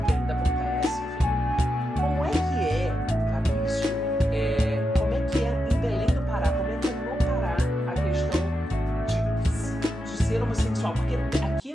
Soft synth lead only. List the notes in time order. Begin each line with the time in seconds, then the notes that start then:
0.03 G#5
0.12 F#5
0.86 A5
1.23 G#5
1.99 F#5
2.36 F#5
3.11 E5
3.49 C#5
5.74 E5
6.11 D5
6.86 D5
7.60 B4
7.97 D5
8.73 E5
11.35 E5